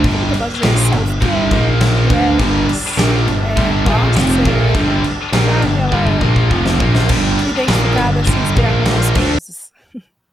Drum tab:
CC |x-x-x-x-x-x-x-x-|x-x-x-x-x-x-x-x-|x-x-x-x---------|x-x-x-x-x-x-x-x-|
SD |----o-------o---|----o-------o---|----o--------o-o|----o-------o---|
BD |o-------o-o---o-|o-------o-o---o-|o-------ooooo-o-|o-------o-o---o-|